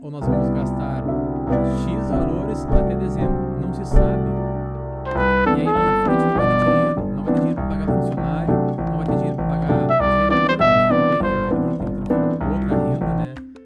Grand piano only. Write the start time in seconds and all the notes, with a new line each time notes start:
0.21 C2 C3
0.27 B3 E4
0.33 D5
1.06 D3 C4 F#4 E5
1.47 C2 C3 B3 E4
1.52 D5
2.09 D3 C4 F#4 E5
2.68 C2 C3 A3 F#4
2.73 D5
3.19 C3 F#3 D4 C5
3.91 C2 C3 A3
3.95 F#4 D5
5.15 C2
5.45 E3 B3 C4 D4
5.75 G1
6.05 E3 B3 C4 D4
6.35 G1 B2
6.66 E3 B3 C4 D4
6.97 G1
7.27 E3 B3 C4 D4
7.57 C2
7.87 C3 F#3 A3 D4
8.17 A1
8.48 C3 F#3 A3 D4
8.78 A1
9.08 C3 F#3 A3 D4
9.38 A1
9.69 C3 F#3 A3 D4
10.00 C2
10.29 E3 B3 C4 D4
10.60 G1 B2
10.90 E3 B3 C4 D4
11.20 G1
11.51 E3 B3 C4 D4
11.80 G1
12.10 E3 B3 C4 D4
12.41 C2
12.71 C3 F#3 A3 D4
13.01 A1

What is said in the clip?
ou nós vamos gastar X valores até dezembro. Não se sabe. E aí lá na frente não vai ter dinheiro, não vai ter dinheiro para pagar funcionário, não vai ter dinheiro para pagar os vereadores, mas tudo bem, o vereador tem outra, outra renda, né?